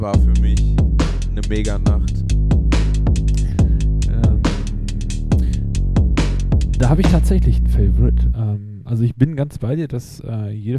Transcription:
0.14 sub bass A#1, kick, closed hi-hat
0.35 closed hi-hat
0.57 sub bass G#1, closed hi-hat
0.78 kick, closed hi-hat
1.00 sub bass F1, snare, closed hi-hat
1.22 closed hi-hat
1.43 closed hi-hat
1.56 closed hi-hat
1.65 open hi-hat
1.86 kick, closed hi-hat
2.08 closed hi-hat
2.30 sub bass G#1, closed hi-hat
2.51 kick, closed hi-hat
2.73 sub bass G#1, snare, closed hi-hat
2.94 closed hi-hat
3.07 kick
3.16 sub bass G#1, closed hi-hat
3.28 closed hi-hat
3.37 open hi-hat
3.59 sub bass G#1, kick, closed hi-hat
3.81 closed hi-hat
4.02 sub bass F#1, closed hi-hat
4.24 kick, closed hi-hat
4.45 sub bass D#1, snare, closed hi-hat
4.67 closed hi-hat
4.88 closed hi-hat
5.01 closed hi-hat
5.10 open hi-hat
5.32 sub bass D1, kick, closed hi-hat
5.53 closed hi-hat
5.62 sub bass C#1
5.75 sub bass F#1, closed hi-hat
5.96 kick, closed hi-hat
6.18 sub bass F#1, snare, closed hi-hat
6.40 closed hi-hat
6.52 kick
6.61 closed hi-hat
6.74 closed hi-hat
6.83 open hi-hat
7.04 sub bass A#1, snare

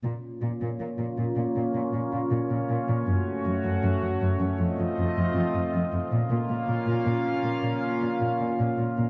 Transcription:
0.04 cello section A#2, analog synth pad A#3 C#4 F4 C#5
0.42 cello section A#2
0.61 cello section A#2
0.80 cello section A#2
0.99 cello section A#2
1.18 cello section A#2
1.37 cello section A#2
1.56 cello section A#2
1.75 cello section A#2
1.93 cello section A#2
2.12 cello section A#2
2.31 cello section A#2
2.51 cello section A#2
2.69 cello section A#2
2.89 cello section A#2
3.07 cello section F#2, analog synth pad A3 F#4
3.45 cello section F#2
3.64 cello section F#2
3.84 cello section F#2
4.02 cello section F#2
4.21 cello section F#2
4.40 cello section F#2
4.59 cello section F2, analog synth pad C4 F4 D#5
4.78 cello section F2
4.97 cello section F2
5.17 cello section F2
5.35 cello section F2
5.55 cello section F2
5.74 cello section F2
5.93 cello section F2
6.12 cello section A#2, analog synth pad A#3 C#4 F4 F5
6.30 cello section A#2
6.49 cello section A#2
6.68 cello section A#2
6.86 cello section A#2
7.06 cello section A#2
7.44 cello section A#2
7.63 cello section A#2
8.02 cello section A#2
8.21 cello section A#2
8.40 cello section A#2
8.60 cello section A#2
8.78 cello section A#2
8.98 cello section A#2

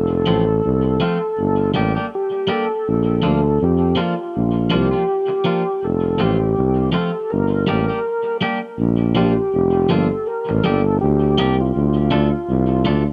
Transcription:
Already playing: tuba F1, tonewheel organ A4
0.26 tuba A1, clean electric guitar F3 A3 C4 F4
0.65 tuba C2
1.00 clean electric guitar F3 A3 C4 F4
1.39 tuba G1
1.74 tuba A1, clean electric guitar G3 A#3 D4 G4
1.95 clean electric guitar G3 A#3 D4 G4
2.15 tonewheel organ G4
2.47 clean electric guitar G3 A#3 D4 G4
2.52 tonewheel organ A4
2.88 tuba A#1
3.22 tuba D2, clean electric guitar F3 A#3 D4 F4
3.61 tuba F2, tonewheel organ G4
3.96 clean electric guitar F3 A#3 D4 F4
4.00 tonewheel organ F4
4.36 tuba A#1
4.70 tuba C2, clean electric guitar F3 A#3 D4 F4, tonewheel organ G4
4.91 clean electric guitar F3 A#3 D4 F4
5.28 muted clean electric guitar stroke
5.44 clean electric guitar F3 A#3 D4 F4
5.84 tuba F1, tonewheel organ A4
6.18 tuba A1, clean electric guitar F3 A3 C4 F4, tonewheel organ G4
6.58 tuba C2
6.92 clean electric guitar F3 A3 C4 F4, tonewheel organ A4
7.30 tuba G1, tonewheel organ A#4
7.67 tuba A1, clean electric guitar G3 A#3 D4 G4
7.88 clean electric guitar G3 A#3 D4 G4
8.41 clean electric guitar G3 A#3 D4 G4
8.79 tuba A#1
9.15 tuba A#1, clean electric guitar F3 A#3 D4 F4, tonewheel organ G4
9.54 tuba F1
9.89 tuba G1, clean electric guitar F3 A#3 D4 F4, tonewheel organ A4
10.27 tonewheel organ A#4
10.49 tuba A1, muted clean electric guitar stroke
10.63 tuba G1, clean electric guitar G3 A#3 D4 G4, tonewheel organ A4
11.01 tuba D2, tonewheel organ G4
11.38 tuba C2, clean electric guitar G3 A#3 D4 G4
11.61 tonewheel organ F4
11.76 tuba D2
12.11 tuba D2, clean electric guitar A3 D4 F4 A4
12.50 tuba C2
12.85 tuba D2, clean electric guitar A3 D4 F4 A4

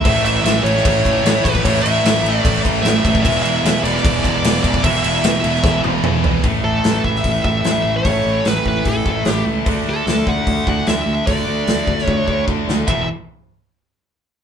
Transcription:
0.03 picked electric bass A1, distorted electric guitar A2 E3 A3, lead electric guitar E5, kick, crash
0.24 picked electric bass A1, distorted electric guitar A2 E3 A3, lead electric guitar E5, crash
0.43 picked electric bass A1, distorted electric guitar A2 E3 A3, lead electric guitar E5, snare, crash
0.64 picked electric bass A1, distorted electric guitar A2 E3 A3, lead electric guitar C#5, crash
0.77 snare
0.85 picked electric bass A1, distorted electric guitar A2 E3 A3, kick, crash
1.05 picked electric bass A1, distorted electric guitar A2 E3 A3, kick, crash
1.24 picked electric bass A1, distorted electric guitar A2 E3 A3, snare, crash
1.44 picked electric bass A1, distorted electric guitar A2 E3 A3, lead electric guitar B4, kick, crash
1.55 kick
1.64 picked electric bass A1, distorted electric guitar A2 E3 A3, lead electric guitar C#5, kick, crash
1.82 picked electric bass A1, distorted electric guitar A2 E3 A3, lead electric guitar E5, crash
2.03 picked electric bass A1, distorted electric guitar A2 E3 A3, snare, crash
2.23 picked electric bass A1, distorted electric guitar A2 E3 A3, crash
2.27 snare
2.38 lead electric guitar D5
2.43 picked electric bass A1, distorted electric guitar A2 E3 A3, kick, crash
2.63 picked electric bass A1, distorted electric guitar A2 E3 A3, kick, crash
2.82 picked electric bass A1, distorted electric guitar A2 E3 A3, lead electric guitar E5, snare, crash
3.03 picked electric bass A1, distorted electric guitar A2 E3 A3, kick, crash
3.15 kick
3.23 picked electric bass E1, distorted electric guitar E2 B2 E3, lead electric guitar E5, kick, crash
3.42 picked electric bass E1, distorted electric guitar B2 E3, lead electric guitar E5, crash
3.63 picked electric bass E1, distorted electric guitar E2 B2 E3, snare, crash
3.84 picked electric bass E1, distorted electric guitar E2 B2 E3, lead electric guitar D5, snare, crash
3.96 snare
4.03 picked electric bass E1, distorted electric guitar E2 B2 E3, kick, crash
4.24 picked electric bass E1, distorted electric guitar E2 B2 E3, lead electric guitar D5, kick, crash
4.43 picked electric bass E1, distorted electric guitar E2 B2 E3, snare, crash
4.63 picked electric bass E1, distorted electric guitar E2 B2 E3, lead electric guitar D5, kick, crash
4.74 kick
4.83 picked electric bass E1, distorted electric guitar E2 B2 E3, lead electric guitar E5, kick, crash
5.03 picked electric bass E1, distorted electric guitar E2 B2 E3, lead electric guitar E5, crash
5.22 picked electric bass E1, distorted electric guitar E2 B2 E3, snare, crash
5.42 picked electric bass E1, distorted electric guitar E2 B2 E3, crash
5.55 snare
5.63 picked electric bass E1, distorted electric guitar E2 B2 E3, kick, snare
5.83 picked electric bass E1, distorted electric guitar E2 B2 E3, high tom
6.03 picked electric bass E1, distorted electric guitar E2 B2 E3, mid tom
6.23 picked electric bass E1, distorted electric guitar E2 B2 E3, floor tom
6.43 picked electric bass A1, distorted electric guitar A2 E3 A3, kick, open hi-hat
6.64 picked electric bass A1, lead electric guitar A4
6.84 picked electric bass A1, snare, open hi-hat
7.04 picked electric bass A1, lead electric guitar E5, kick
7.16 snare
7.24 picked electric bass A1, kick, open hi-hat
7.43 picked electric bass A1, distorted electric guitar A2 E3 A3, lead electric guitar E5, kick
7.63 picked electric bass A1, distorted electric guitar A2 E3 A3, snare, open hi-hat
7.84 picked electric bass A1
7.97 lead electric guitar C#5
8.04 picked electric bass A1, distorted electric guitar A2 E3 A3, kick, open hi-hat
8.25 picked electric bass A1
8.44 picked electric bass A1, lead electric guitar B4, snare, open hi-hat
8.65 picked electric bass A1, lead electric guitar B4, kick
8.85 picked electric bass A1, lead electric guitar A4, kick, open hi-hat
9.05 picked electric bass A1, distorted electric guitar A2 E3 A3, kick
9.25 picked electric bass A1, distorted electric guitar A2 E3 A3, snare, open hi-hat
9.30 lead electric guitar G4
9.45 picked electric bass C#2
9.65 picked electric bass D2, distorted electric guitar D3 A3 D4, kick, open hi-hat
9.86 picked electric bass D2, lead electric guitar A4
10.07 picked electric bass D2, snare, open hi-hat
10.27 picked electric bass D2, lead electric guitar F#5, kick
10.47 picked electric bass D2, kick, open hi-hat
10.66 picked electric bass D2, distorted electric guitar D3 A3 D4, lead electric guitar F#5, kick
10.86 picked electric bass D2, distorted electric guitar D3 A3 D4, lead electric guitar E5, snare, open hi-hat
11.06 picked electric bass D2
11.26 picked electric bass D2, distorted electric guitar D3 A3 D4, lead electric guitar D5, kick, open hi-hat
11.47 picked electric bass D2
11.67 picked electric bass D2, snare, open hi-hat
11.87 picked electric bass D2, kick
11.98 snare
12.04 picked electric bass D2, lead electric guitar C#5, kick
12.27 picked electric bass D2, distorted electric guitar D3 A3 D4, kick
12.46 picked electric bass D2, distorted electric guitar D3 A3 D4, kick
12.68 picked electric bass D2, snare
12.87 picked electric bass E1, distorted electric guitar E2 B2 E3, lead electric guitar E5, kick, ride bell

